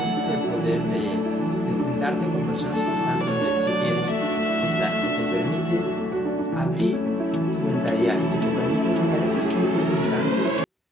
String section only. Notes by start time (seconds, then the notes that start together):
Already playing: F#3 D4 E4 A4
2.02 F#4
6.52 F#3
6.65 E4
6.74 C#4
6.96 A4
10.60 G#4